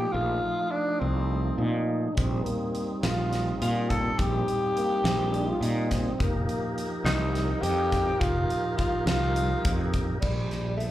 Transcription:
Already playing: tonewheel organ F3 A3 D#4, tenor saxophone G4
0.12 fretless electric bass A#1, tenor saxophone F4
0.71 tenor saxophone D4
0.99 fretless electric bass C2, tenor saxophone C4
1.58 fretless electric bass A#2, trombone D#4
2.15 fretless electric bass A#1, tonewheel organ G3 C4 D#4, trombone C4, kick, closed hi-hat
2.46 trombone A#3, closed hi-hat
2.75 closed hi-hat
3.03 fretless electric bass A#1, tenor saxophone F4, snare, closed hi-hat
3.33 snare, closed hi-hat
3.62 fretless electric bass A#2, tenor saxophone F4, closed hi-hat
3.90 tenor saxophone A4, kick, closed hi-hat
4.19 fretless electric bass A#1, tenor saxophone G4, kick, closed hi-hat
4.48 closed hi-hat
4.77 trombone A#3, closed hi-hat
5.04 fretless electric bass A#1, trombone C4, snare, closed hi-hat
5.34 trombone D4, closed hi-hat
5.50 trombone F4
5.61 fretless electric bass A#2, trombone D#4, closed hi-hat
5.91 trombone C4, kick, snare, closed hi-hat
6.18 fretless electric bass F1, tonewheel organ F3 D#4 G4 A#4, kick, closed hi-hat
6.23 trombone A#3
6.49 closed hi-hat
6.78 closed hi-hat
7.04 fretless electric bass C2, tenor saxophone D#4, snare, closed hi-hat
7.35 snare, closed hi-hat
7.62 fretless electric bass F2, tenor saxophone G4, closed hi-hat
7.92 kick, snare, closed hi-hat
8.20 fretless electric bass F1, tenor saxophone F4, kick, closed hi-hat
8.50 closed hi-hat
8.77 tenor saxophone F4, kick, closed hi-hat
9.06 fretless electric bass C2, tenor saxophone F4, snare, closed hi-hat
9.36 closed hi-hat
9.65 fretless electric bass F2, kick, closed hi-hat
9.94 kick, closed hi-hat
10.21 fretless electric bass A#1, tenor saxophone G3, kick, crash
10.51 snare, closed hi-hat
10.77 tenor saxophone A3, closed hi-hat

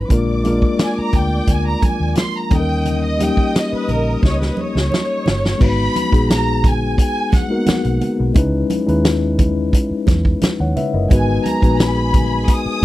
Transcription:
0.00 string section B4 B5
0.09 fingered electric bass A#1, tine electric piano G#3 A#3 D4 F4 A#4, string section D5 D6, kick, closed hi-hat, low conga
0.44 tine electric piano G#3 A#3 D4 F4 A#4, closed hi-hat, muted conga, high conga
0.62 kick
0.79 violin section G#5, snare, closed hi-hat, muted conga
0.98 violin section A#5, muted fingered electric bass stroke
1.12 fingered electric bass D2, violin section G5, kick, closed hi-hat, low conga
1.47 fingered electric bass D2, violin section G#5, kick, closed hi-hat, muted conga
1.67 violin section A#5
1.82 violin section G#5, kick, closed hi-hat, muted conga, high conga
2.00 fingered electric bass D#2
2.15 violin section C6, snare, closed hi-hat, high conga
2.36 violin section A#5
2.50 fingered electric bass D#2, tine electric piano G3 A#3 C#4 D#4 A4, string section D#5 D#6, violin section G5, kick, closed hi-hat, muted conga, low conga
2.60 tine electric piano A#4
2.85 closed hi-hat, low conga
3.04 violin section D#5
3.17 tine electric piano G3 A#3 C#4 D#4 G4, closed hi-hat, high conga
3.22 violin section G5
3.37 kick
3.56 violin section D#5, snare, closed hi-hat
3.73 violin section B4, muted fingered electric bass stroke
3.88 fingered electric bass A#1, violin section A#4, closed hi-hat, muted conga, low conga
4.23 fingered electric bass C#2, violin section C#5, kick, snare, muted conga
4.40 violin section B4, snare
4.57 violin section C#5, high conga
4.75 fingered electric bass C#2, snare
4.92 snare, high conga
5.26 fingered electric bass G1, snare, muted conga, low conga
5.45 snare
5.58 fingered electric bass G#1, tine electric piano G#3 B3 D#4 F#4 B4, kick, crash, muted conga, low conga
5.64 violin section B5
5.96 closed hi-hat, high conga
6.10 fingered electric bass A#1, tine electric piano G#3 B3 D#4 F#4 G#4, kick
6.14 closed hi-hat
6.30 violin section A#5, snare, closed hi-hat, muted conga
6.64 violin section G#5, kick, closed hi-hat, muted conga, high conga, low conga
6.98 violin section G#5, kick, closed hi-hat
7.32 violin section F#5, kick, snare, closed hi-hat, high conga
7.48 tine electric piano G#3 A#3 D#4 F#4 A#4
7.56 tine electric piano B3
7.66 muted fingered electric bass stroke, snare, closed hi-hat, muted conga, high conga
7.84 fingered electric bass B1, closed hi-hat
8.01 closed hi-hat, muted conga, low conga
8.20 fingered electric bass B1
8.34 fingered electric bass C#2, tine electric piano G#3 C#4 D#4 E4, kick, closed hi-hat, muted conga, low conga
8.38 tine electric piano B4
8.70 closed hi-hat, muted conga, high conga
8.86 fingered electric bass D#2, tine electric piano G#3 C#4 D#4 E4 B4, closed hi-hat
9.05 snare, closed hi-hat, muted conga
9.39 kick, closed hi-hat, high conga, low conga
9.73 kick, closed hi-hat, muted conga
9.91 muted fingered electric bass stroke
10.07 fingered electric bass E2, kick, snare, closed hi-hat, muted conga, high conga
10.25 kick
10.41 muted fingered electric bass stroke, snare, closed hi-hat, muted conga, high conga
10.60 fingered electric bass D#2, tine electric piano C#5 F#5
10.76 tine electric piano B4 E5, closed hi-hat, muted conga, low conga
10.94 fingered electric bass F#1, tine electric piano A#4 D#5
11.09 fingered electric bass G#1, tine electric piano G#3 B3 D#4 F#4, string section G#4 G#5, violin section G#5, kick, closed hi-hat, muted conga, low conga
11.13 tine electric piano B4
11.46 violin section A#5, closed hi-hat, high conga
11.61 fingered electric bass A#1, tine electric piano G#3 B3 D#4 F#4 B4, kick, closed hi-hat
11.80 violin section B5, snare, closed hi-hat, muted conga
12.14 kick, closed hi-hat, muted conga, high conga, low conga
12.48 violin section D#6, kick, closed hi-hat, muted conga
12.66 muted fingered electric bass stroke

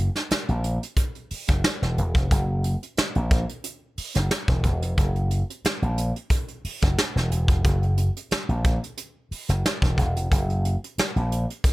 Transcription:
0.16 snare, closed hi-hat
0.30 muted slap bass stroke, snare, closed hi-hat
0.48 slap bass A#1, closed hi-hat
0.64 closed hi-hat
0.83 closed hi-hat
0.96 kick, closed hi-hat
1.15 closed hi-hat
1.30 muted slap bass stroke, open hi-hat
1.48 slap bass F#1, kick, snare, closed hi-hat
1.64 snare, closed hi-hat
1.82 slap bass E1, snare, closed hi-hat
1.98 slap bass E1, closed hi-hat
2.15 slap bass F1, kick, closed hi-hat
2.31 slap bass F#1, kick, closed hi-hat
2.64 closed hi-hat
2.83 closed hi-hat
2.97 muted slap bass stroke, snare, closed hi-hat
3.15 slap bass A#1, closed hi-hat
3.31 kick, closed hi-hat
3.49 closed hi-hat
3.64 closed hi-hat
3.97 muted slap bass stroke, open hi-hat
4.15 slap bass F#1, snare, closed hi-hat
4.31 snare, closed hi-hat
4.48 slap bass E1, kick, snare, closed hi-hat
4.64 slap bass E1, kick, closed hi-hat
4.82 slap bass F1, closed hi-hat
4.98 slap bass F#1, kick, closed hi-hat
5.15 closed hi-hat
5.30 closed hi-hat
5.50 closed hi-hat
5.64 muted slap bass stroke, snare, closed hi-hat
5.82 slap bass A#1, closed hi-hat
5.98 closed hi-hat
6.16 closed hi-hat
6.30 kick, closed hi-hat
6.48 closed hi-hat
6.64 muted slap bass stroke, open hi-hat
6.82 slap bass F#1, kick, snare, closed hi-hat
6.98 snare, closed hi-hat
7.16 slap bass E1, snare, closed hi-hat
7.30 slap bass E1, closed hi-hat
7.48 slap bass F1, kick, closed hi-hat
7.65 slap bass F#1, kick, closed hi-hat
7.83 closed hi-hat
7.97 closed hi-hat
8.16 closed hi-hat
8.31 muted slap bass stroke, snare, closed hi-hat
8.49 slap bass A#1, closed hi-hat
8.64 kick, closed hi-hat
8.83 closed hi-hat
8.97 closed hi-hat
9.31 muted slap bass stroke, open hi-hat
9.49 slap bass F#1, snare, closed hi-hat
9.66 snare, closed hi-hat
9.82 slap bass E1, kick, snare, closed hi-hat
9.98 slap bass E1, kick, closed hi-hat
10.16 slap bass F1, closed hi-hat
10.32 slap bass F#1, kick, closed hi-hat
10.50 closed hi-hat
10.65 closed hi-hat
10.84 closed hi-hat
10.98 muted slap bass stroke, snare, closed hi-hat
11.16 slap bass A#1, closed hi-hat
11.32 closed hi-hat
11.50 closed hi-hat
11.64 kick, closed hi-hat

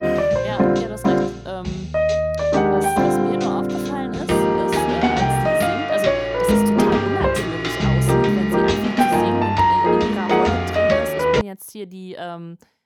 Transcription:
Already playing: upright bass D#2, grand piano D3 G3 C4 F4 D#5
0.15 grand piano D5, open hi-hat
0.31 upright bass A#1, kick, open hi-hat
0.36 grand piano C5
0.58 grand piano D3 G3 C4 F4
0.76 closed hi-hat
1.04 grand piano D3 G3 C4 F4, open hi-hat
1.20 open hi-hat
1.65 upright bass D#2, kick, open hi-hat
1.94 grand piano D#5
2.09 closed hi-hat
2.37 grand piano D5, open hi-hat
2.52 grand piano D#3 G#3 D4 G4, closed hi-hat
2.57 grand piano F#5
2.82 grand piano G5, open hi-hat
2.96 upright bass A#1, grand piano D3 G3 C4 F4, kick, open hi-hat
3.40 closed hi-hat
3.69 open hi-hat
3.85 closed hi-hat
4.13 upright bass A1, open hi-hat
4.28 upright bass G#1, grand piano F3 A#3 D#4 G4, kick, ride
4.57 muted upright bass stroke
4.72 upright bass D#2, grand piano G#5, kick, hi-hat pedal, ride
4.88 snare
5.01 grand piano F#5, snare, ride
5.16 upright bass C2, grand piano G5, kick, hi-hat pedal, ride
5.45 grand piano D#5, muted upright bass stroke, ride
5.60 upright bass G1, grand piano F5, kick, ride
5.90 grand piano D#5
6.04 upright bass A#1, grand piano C#5, kick, ride
6.34 grand piano B4
6.48 upright bass G#1, grand piano A#4, kick, hi-hat pedal, ride
6.76 grand piano F3 A#3 D#4 G4 G#4, snare
6.92 upright bass G1, grand piano G4, kick, snare, ride
7.21 grand piano C5, kick
7.36 upright bass A#1, kick, hi-hat pedal, ride
7.64 ride
7.80 upright bass C2, kick, hi-hat pedal
8.07 grand piano F3 A#3 D#4 G4, ride
8.23 upright bass C#2, kick, ride
8.52 grand piano F3 A#3 D#4 G4
8.68 upright bass G#2, kick, hi-hat pedal, ride
8.83 snare
8.97 grand piano G5, snare, ride
9.11 upright bass G2, grand piano F3 A#3 D#4 F4 G#5, kick, ride
9.42 grand piano A5
9.56 upright bass F#2, grand piano A#5, kick, ride
9.84 grand piano F3 A#3 D#4 G#4
10.00 upright bass G#2, kick, hi-hat pedal, ride
10.29 grand piano F3 A#3 D#4 G#4 F#5, ride
10.45 upright bass F2, grand piano F5, kick, hi-hat pedal, ride
10.74 grand piano D#5, ride
10.89 upright bass D#2, grand piano C#5, kick, ride
11.19 grand piano B4
11.33 upright bass C#2, grand piano A#4, kick, hi-hat pedal, ride

